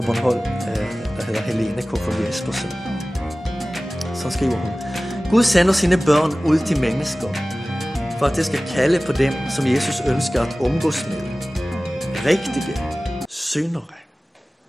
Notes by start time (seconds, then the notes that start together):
Already playing: C3 C4 A#4 D#5 G5
0.00 G2 A#2, closed hi-hat, shaker
0.15 A#2 F5, clap, closed hi-hat, shaker
0.30 closed hi-hat, shaker
0.45 G2 C3, kick
0.60 D#3, closed hi-hat, mid tom, shaker
0.75 A#2 G3 D#5, kick, closed hi-hat, shaker
0.90 A#2, shaker
1.05 G2 C3, kick
1.20 D#3, closed hi-hat, shaker
1.35 G3 D#5, clap, closed hi-hat, mid tom, shaker
1.50 C2 A#2, closed hi-hat, shaker
1.65 A#2
1.81 shaker
1.95 F2 F3 C5, kick, closed hi-hat, shaker
2.10 G3, mid tom, shaker
2.26 C4
2.40 C2 C3, closed hi-hat
2.55 F3 F5 G5, clap, closed hi-hat, shaker
2.65 G4
2.70 G3, closed hi-hat
2.85 C2 C4, mid tom
3.00 C3, closed hi-hat
3.15 D#2 C3 F5, kick, closed hi-hat, shaker
3.31 shaker
3.45 C2 F3, kick
3.60 G3, closed hi-hat, mid tom, shaker
3.75 C4 D#5, clap, closed hi-hat, shaker
3.90 F2 C3, closed hi-hat, shaker
4.05 F3 F5
4.20 G3, shaker
4.35 F2 C4, kick, closed hi-hat, mid tom, shaker
4.50 C3, closed hi-hat, shaker
4.65 C3
4.80 C2, closed hi-hat
4.95 F3, clap, closed hi-hat, shaker
5.10 G3, closed hi-hat, mid tom
5.25 C2 C4, kick
5.40 C3, shaker
5.55 D#2 F3, kick, closed hi-hat, shaker
5.70 G3, closed hi-hat, shaker
5.85 C2 C3, kick, mid tom
6.01 C4, closed hi-hat, shaker
6.06 closed hi-hat
6.11 closed hi-hat
6.16 F3, clap, closed hi-hat, shaker
6.21 closed hi-hat
6.26 closed hi-hat
6.30 F2, closed hi-hat, shaker
6.46 F4 D#5
6.61 G3, closed hi-hat, mid tom
6.75 C2 A#2 C3 D#7, kick, closed hi-hat, shaker
6.91 D#3, shaker
7.06 C3 A#4
7.20 G2, closed hi-hat, mid tom, shaker
7.35 G3 D#5 G5, clap, closed hi-hat, shaker
7.51 A#2, closed hi-hat, shaker
7.65 G2 C3 G5
7.80 D#3, closed hi-hat, shaker
7.94 A#2 G3 F5, kick, closed hi-hat, mid tom, shaker
8.11 A#2, shaker
8.25 G2 A#2 D#5, kick
8.40 D#3, closed hi-hat, shaker
8.55 C3 D#5, clap, closed hi-hat, shaker
8.70 C2, closed hi-hat, mid tom, shaker
8.85 G3
9.01 A#2, shaker
9.15 C2 C3 G5, kick, closed hi-hat, shaker
9.31 D#3, shaker
9.46 G3, mid tom
9.61 G2 A#2, closed hi-hat, shaker
9.75 A#2 F5, clap, closed hi-hat, shaker
9.79 clap
9.81 clap
9.83 clap
9.86 clap
9.88 D#3, clap, closed hi-hat, shaker
10.06 G2 C3, kick
10.21 closed hi-hat, shaker
10.35 A#2 G3 D#5, kick, closed hi-hat, shaker
10.51 A#2, shaker
10.65 G2 C3 D#5, kick
10.80 D#3, closed hi-hat, shaker
10.95 G3 D#5, clap, mid tom, shaker
11.04 closed hi-hat
11.10 C2 A#2, shaker
11.25 A#2
11.40 D#3, shaker
11.55 F2 F3 C5, kick, closed hi-hat, shaker
11.72 mid tom, shaker
11.85 C4
12.01 C2 C3 F5, closed hi-hat, shaker
12.06 G4
12.16 F3 G5, clap, shaker
12.30 G3, closed hi-hat, shaker
12.46 C2 C4, mid tom
12.61 C3, closed hi-hat, shaker
12.76 D#2 C3 F5, kick, closed hi-hat, shaker
12.91 G3, shaker
13.06 C2 F3, kick
13.21 closed hi-hat, mid tom, shaker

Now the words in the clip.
Bornholm, øh, der hedder Helene Kofod Jespersen. Så skriver hun, Gud sender sine børn ud til mennesker, for at det skal kalde på dem, som Jesus ønsker at omgås med. Rigtige syndere.